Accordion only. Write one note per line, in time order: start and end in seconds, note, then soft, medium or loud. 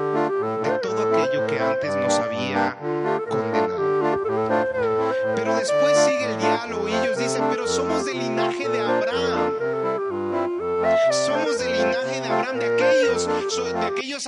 0.00 0.26 D3 medium
0.13 0.27 A3 medium
0.13 0.27 D4 medium
0.13 0.27 F4 medium
0.39 0.75 A2 medium
0.62 0.75 A3 medium
0.62 0.75 D4 medium
0.62 0.76 F4 medium
0.86 1.23 A2 medium
1.10 1.23 A3 medium
1.10 1.23 C4 medium
1.10 1.24 E4 medium
1.35 1.71 A2 medium
1.59 1.72 A3 medium
1.59 1.71 C4 medium
1.59 1.72 E4 medium
1.83 2.20 G2 medium
2.07 2.20 A#3 medium
2.07 2.20 D4 medium
2.07 2.20 G4 medium
2.31 2.68 G2 medium
2.53 2.67 A#3 medium
2.53 2.68 D4 medium
2.53 2.68 G4 medium
2.79 3.16 D3 medium
3.04 3.16 A3 medium
3.04 3.17 D4 medium
3.04 3.17 F4 medium
3.28 3.64 A2 medium
3.52 3.65 A3 medium
3.52 3.65 D4 medium
3.52 3.65 F4 medium
3.77 4.13 D3 medium
4.01 4.14 A3 medium
4.01 4.14 D4 medium
4.01 4.14 F4 medium
4.26 4.62 A2 medium
4.50 4.62 A3 medium
4.50 4.62 D4 medium
4.50 4.62 F4 medium
4.74 5.10 A2 medium
4.97 5.10 A3 medium
4.97 5.10 C4 medium
4.97 5.11 E4 medium
5.21 5.58 A2 medium
5.45 5.58 A3 medium
5.45 5.59 C4 medium
5.45 5.59 E4 medium
5.71 6.07 D3 medium
5.95 6.07 A3 medium
5.95 6.07 D4 medium
5.95 6.08 F4 medium
6.19 6.55 A2 medium
6.41 6.55 A3 medium
6.41 6.55 D4 medium
6.41 6.55 F4 medium
6.65 7.03 F2 medium
6.90 7.03 A3 medium
6.90 7.03 C4 soft
6.90 7.04 F4 medium
7.14 7.52 C3 medium
7.38 7.52 A3 soft
7.38 7.52 C4 medium
7.38 7.52 D4 medium
7.63 8.01 F2 medium
7.87 8.00 A3 medium
7.87 8.01 C4 soft
7.87 8.01 F4 medium
8.12 8.50 C3 medium
8.36 8.50 A3 medium
8.36 8.50 C4 medium
8.36 8.50 F4 medium
8.62 8.99 A#2 medium
8.86 8.99 A#3 medium
8.86 8.99 D4 soft
8.86 8.99 F4 medium
9.11 9.48 F2 medium
9.34 9.47 A#3 medium
9.34 9.48 D4 medium
9.34 9.48 F4 medium
9.58 9.96 C3 medium
9.82 9.96 G3 medium
9.82 9.96 C4 soft
9.82 9.96 E4 medium
10.07 10.45 G2 medium
10.31 10.45 G3 soft
10.31 10.45 C4 soft
10.31 10.45 E4 medium
10.56 10.94 F2 soft
10.81 10.94 A3 medium
10.81 10.94 C4 medium
10.81 10.94 F4 medium
11.05 11.42 C3 medium
11.30 11.43 A3 medium
11.30 11.43 C4 medium
11.30 11.43 D4 medium
11.54 11.91 F2 medium
11.77 11.91 A3 medium
11.77 11.91 C4 soft
11.77 11.92 F4 medium
12.03 12.40 C3 medium
12.28 12.41 A3 medium
12.28 12.41 C4 medium
12.28 12.41 F4 medium
12.54 12.90 A#2 medium
12.79 12.90 A#3 medium
12.79 12.91 D4 medium
12.79 12.91 F4 medium
13.04 13.39 F2 medium
13.26 13.38 A#3 medium
13.26 13.39 D4 medium
13.26 13.39 F4 medium
13.52 13.87 F2 medium
13.73 13.86 A3 medium
13.73 13.87 C4 soft
13.73 13.87 F4 medium